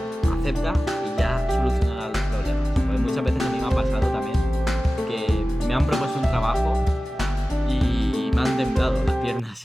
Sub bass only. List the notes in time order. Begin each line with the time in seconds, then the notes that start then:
0.24 E1
1.19 E1
1.51 B1
2.14 G1
2.45 G#1
2.76 A1
3.59 G1
3.72 G1
4.35 A1
5.29 E1
6.24 E1
6.56 B1
7.19 G1
7.51 G#1
7.82 A1
8.64 G1
8.77 G1